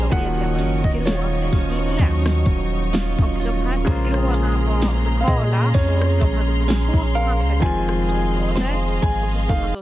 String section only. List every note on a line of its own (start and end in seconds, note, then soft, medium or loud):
0.12 3.83 D#4 medium
0.12 3.83 C#5 medium
0.12 3.83 D#5 medium
0.12 3.83 C#6 medium
3.87 7.59 C#4 medium
3.87 7.59 G#4 medium
3.87 7.58 A#5 medium
3.87 9.75 C6 medium
7.62 9.75 G#4 medium
7.62 9.75 D#5 medium
7.62 9.75 F5 medium